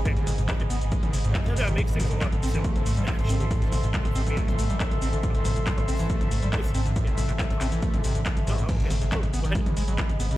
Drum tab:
CC |----------------|----------------|----------------|----------------|
HH |xxoxxxoxxxoxxxox|xxoxxxoxxxoxxxox|xxoxxxoxxxoxxxox|xxoxxxoxxxoxxxox|
SH |xxxxxxxxxxxxxxxx|xxxxxxxxxxxxxxxx|xxxxxxxxxxxxxxxx|xxxxxxxxxxxxxxxx|
CP |----x-------x---|----x-------x---|----x-------x---|----x-------x---|
T2 |--o--o---o---o--|--o--o---o---o--|--o--o---o---o--|--o--o---o---o--|
BD |o---o---o---o---|o---o---o---o---|o---o---o---o---|o---o---o---o---|

CC |----------------|x---------------|
HH |xxoxxxoxxxoxxxox|xxoxxxoxxxoxxxox|
SH |xxxxxxxxxxxxxxxx|xxxxxxxxxxxxxxxx|
CP |----x-x-----x---|----x-------x---|
T2 |--o--o---o---oo-|--o--o---o---o--|
BD |o---o---o---o---|o---o---o---o---|